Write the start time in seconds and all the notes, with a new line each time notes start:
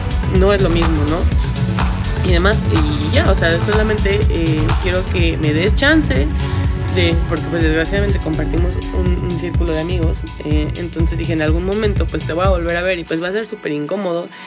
Already playing: C#3 F#3 B3
0.11 F#1 F#2, kick, open hi-hat, ride, cabasa
0.23 E2, cross-stick, closed hi-hat, mid tom, cabasa
0.35 F#2, kick, closed hi-hat, cabasa
0.47 F#2, open hi-hat, cabasa
0.59 F#1 C#3, cross-stick, mid tom, open hi-hat, ride, cabasa
0.71 A2, clap, closed hi-hat, cabasa
0.83 F#2, kick, clap, closed hi-hat, cabasa
0.96 F#2, cross-stick, closed hi-hat, cabasa
1.07 E1 F#2, open hi-hat, ride, cabasa
1.20 C#2 E2, closed hi-hat, cabasa
1.32 F#1 F#2 A3, kick, closed hi-hat, cabasa
1.44 F#2, cross-stick, closed hi-hat, mid tom, cabasa
1.56 C#3, mid tom, open hi-hat, ride, cabasa
1.68 A2, closed hi-hat, cabasa
1.80 F#1 F#2, kick, cross-stick, clap, closed hi-hat, cabasa
1.92 F#2, closed hi-hat, cabasa
2.04 F#1 F#2, open hi-hat, ride, cabasa
2.16 E2, cross-stick, closed hi-hat, mid tom, cabasa
2.28 F#1 F#2, kick, closed hi-hat, cabasa
2.41 C#2 F#2, closed hi-hat, cabasa
2.53 C#3, cross-stick, open hi-hat, ride, cabasa
2.65 F#2 A2, closed hi-hat, cabasa
2.77 F#2, kick, clap, closed hi-hat, cabasa
2.89 F#2, cross-stick, closed hi-hat, mid tom, cabasa
3.01 F#2, open hi-hat, ride, cabasa
3.13 E2, closed hi-hat, cabasa
3.25 F#1 F#2, kick, closed hi-hat, cabasa
3.37 F#2, cross-stick, closed hi-hat, mid tom, cabasa
3.49 C#3, mid tom, open hi-hat, ride, cabasa
3.62 A2, clap, closed hi-hat, cabasa
3.74 F#1 F#2, kick, cross-stick, clap, closed hi-hat, cabasa
3.86 F#2, closed hi-hat, cabasa
3.98 F#1 F#2, kick, open hi-hat, ride, cabasa
4.10 E2, cross-stick, closed hi-hat, mid tom, cabasa
4.22 F#2, kick, closed hi-hat, cabasa
4.34 E1 F#2, open hi-hat, cabasa
4.46 C#3, cross-stick, mid tom, open hi-hat, ride, cabasa
4.58 F#1 A2, clap, closed hi-hat, cabasa
4.70 kick, clap, closed hi-hat, cabasa
4.83 F#2, cross-stick, closed hi-hat, cabasa
4.95 E1 F#2, open hi-hat, ride, cabasa
5.07 E2, closed hi-hat, cabasa
5.19 F#1 F#2 C#3 F#3 C#4, kick
5.31 F#2 F#4, mid tom
5.43 C#3, mid tom, open hi-hat
5.55 A2
5.65 F#1 F#2 C#6, kick
5.69 F#5
5.79 F#2
5.91 F#1 F#2, open hi-hat
6.04 E2, kick, mid tom
6.16 F#1 F#2, kick
6.28 C#2 F#2
6.40 C#3, open hi-hat
6.52 F#2 A2
6.64 F#2, kick
6.76 F#2, mid tom
6.88 F#2, open hi-hat
7.00 E2
7.12 F#1 E3, kick
7.25 mid tom
7.37 mid tom, open hi-hat
7.61 F#1, kick
7.85 F#1, open hi-hat
7.97 B5, kick, mid tom
8.09 kick
8.21 open hi-hat
8.33 F#1, mid tom, open hi-hat
8.58 kick
8.70 F#2
8.82 E1, open hi-hat
8.94 C#2
9.06 kick
9.18 mid tom
9.30 mid tom, open hi-hat
9.54 kick
9.79 open hi-hat
9.91 kick, mid tom
10.03 kick
10.27 open hi-hat
10.51 kick
10.63 mid tom
10.75 open hi-hat
11.00 kick
11.12 mid tom
11.24 mid tom, open hi-hat
11.48 kick
11.72 open hi-hat
11.84 kick, mid tom
11.96 kick
12.09 open hi-hat
12.20 mid tom, open hi-hat
12.45 kick
12.69 open hi-hat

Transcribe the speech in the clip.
no es lo mismo, ¿no? Y demás, y ya, o sea, solamente eh, quiero que me des chance de, porque pues desgraciadamente compartimos un, círculo de amigos, eh, entonces dije en algún momento pues te voy a volver a ver y pues va a ser súper incómodo